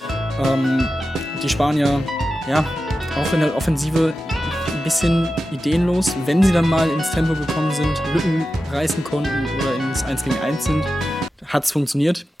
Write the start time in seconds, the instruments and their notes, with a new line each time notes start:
0.09 upright bass A1, steel-string acoustic guitar A2, clean electric guitar E5, kick, snare
0.30 clean electric guitar C#5, snare
0.44 steel-string acoustic guitar E3 G3 C#4 E4, clean electric guitar E5, snare, hi-hat pedal
0.64 steel-string acoustic guitar C#4 E4, clean electric guitar F#5, muted upright bass stroke, snare
0.79 upright bass E1, steel-string acoustic guitar E2, clean electric guitar E5, kick, snare
1.00 clean electric guitar F#5, snare
1.14 steel-string acoustic guitar E3 G3 C#4 E4, clean electric guitar E5, snare, hi-hat pedal
1.36 steel-string acoustic guitar C#4 E4, muted upright bass stroke, snare
1.50 upright bass A1, steel-string acoustic guitar A2, kick, snare
1.71 muted upright bass stroke, snare
1.85 upright bass A1, steel-string acoustic guitar E3 G3 C4 E4, snare, hi-hat pedal
2.06 steel-string acoustic guitar C4 E4, clean electric guitar B5, snare
2.19 upright bass G1, steel-string acoustic guitar E2, clean electric guitar A#5, kick, snare
2.31 clean electric guitar A5
2.41 clean electric guitar F#5, snare
2.54 upright bass F#1, steel-string acoustic guitar E3 G3 C4 E4, clean electric guitar E5, snare, hi-hat pedal
2.66 clean electric guitar B4
2.76 steel-string acoustic guitar C4 E4, clean electric guitar A#4, muted upright bass stroke, snare
2.88 upright bass E1, steel-string acoustic guitar E2, clean electric guitar A4, kick, snare
3.00 clean electric guitar F#4, snare
3.11 clean electric guitar E4, snare
3.25 steel-string acoustic guitar D3 G#3 B3 E4, snare, hi-hat pedal
3.46 steel-string acoustic guitar B3 E4, muted upright bass stroke, snare
3.61 upright bass B1, steel-string acoustic guitar B2, kick, snare
3.82 snare
3.94 steel-string acoustic guitar D3 G#3 B3 E4, snare, hi-hat pedal
4.16 steel-string acoustic guitar B3 E4, muted upright bass stroke, snare
4.29 upright bass E1, steel-string acoustic guitar E2, clean electric guitar B4, kick, snare
4.42 snare
4.51 clean electric guitar C#5, snare
4.61 snare
4.65 steel-string acoustic guitar D3 G#3 B3 E4, clean electric guitar E5, snare, hi-hat pedal
4.87 steel-string acoustic guitar B3 E4, muted upright bass stroke, snare
5.01 upright bass B1, steel-string acoustic guitar G#2, clean electric guitar E5, kick, snare
5.23 snare
5.37 steel-string acoustic guitar A2, snare, hi-hat pedal
5.58 muted upright bass stroke, snare
5.72 upright bass B1, steel-string acoustic guitar B2, kick, snare
5.93 snare
6.05 steel-string acoustic guitar D#3 A3 B3 F#4, snare, hi-hat pedal
6.28 steel-string acoustic guitar B3 F#4, muted upright bass stroke, snare
6.42 upright bass F#1, steel-string acoustic guitar F#2, clean electric guitar G#4, kick, snare
6.63 clean electric guitar B4, snare
6.77 steel-string acoustic guitar D#3 A3 B3 F#4, clean electric guitar C#5, snare, hi-hat pedal
6.98 steel-string acoustic guitar B3 F#4, clean electric guitar F#5, muted upright bass stroke, snare
7.13 upright bass B1, steel-string acoustic guitar B2, kick, snare
7.24 snare
7.34 snare
7.41 snare
7.48 steel-string acoustic guitar D#3 A3 B3 F#4, clean electric guitar C#5, snare, hi-hat pedal
7.69 steel-string acoustic guitar B3 F#4, clean electric guitar B4, muted upright bass stroke, snare
7.83 upright bass F#1, steel-string acoustic guitar F#2, clean electric guitar C#5, kick, snare
8.04 clean electric guitar G#4, snare
8.17 steel-string acoustic guitar D#3 A3 B3 F#4, clean electric guitar B4, snare, hi-hat pedal
8.39 steel-string acoustic guitar B3 F#4, muted upright bass stroke, snare
8.54 upright bass E2, steel-string acoustic guitar E2, kick, snare
8.64 snare
8.74 snare
8.83 snare
8.90 steel-string acoustic guitar D3 G#3 B3 E4, snare, hi-hat pedal
9.09 steel-string acoustic guitar B3 E4, muted upright bass stroke, snare
9.24 upright bass A1, steel-string acoustic guitar A2, clean electric guitar G4, kick, snare
9.45 clean electric guitar B4, snare
9.59 steel-string acoustic guitar E3 G3 C#4 E4, clean electric guitar C#5, snare, hi-hat pedal
9.80 clean electric guitar F#5, muted upright bass stroke, snare
9.95 upright bass B1, steel-string acoustic guitar B2, kick, snare
10.06 snare
10.17 snare
10.24 snare
10.30 steel-string acoustic guitar D#3 A3 B3 F#4, clean electric guitar C#5, snare, hi-hat pedal
10.49 steel-string acoustic guitar B3 F#4, clean electric guitar B4, muted upright bass stroke, snare
10.66 upright bass F#1, steel-string acoustic guitar F#2, clean electric guitar C#5, kick, snare
10.86 clean electric guitar G#4, snare
11.01 steel-string acoustic guitar D#3 A3 B3 F#4, clean electric guitar B4, snare, hi-hat pedal
11.21 steel-string acoustic guitar B3 F#4, muted upright bass stroke, snare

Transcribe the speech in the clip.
Ähm, die Spanier, ja, auch in der Offensive ein bisschen ideenlos. Wenn sie dann mal ins Tempo gekommen sind, Lücken reißen konnten oder ins 1 gegen 1 sind, hat es funktioniert.